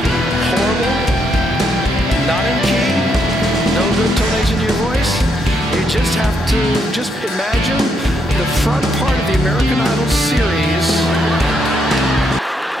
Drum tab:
CC |x-x-x-x-x-x-x-x-|x-x-x-x---------|x-x-x-x-x-x-x-x-|x-x-x-x-x-x-x-x-|
SD |----o-------o---|----o---oooooooo|---oo------oo---|---oo-------o---|
BD |o-------o-o---oo|o-------o-------|o-o---o-o-o---o-|o-o-------o---o-|

CC |x-x-x-x-x-x-x-x-|x-x-x-x-x-x-x---|
SD |---oo-------o---|----o-------o--o|
BD |o-o---o-o-o---o-|o-------o-----o-|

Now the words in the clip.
horrible, not in key, no good tonation to your voice. You just have to just imagine the front part of the American Idol series.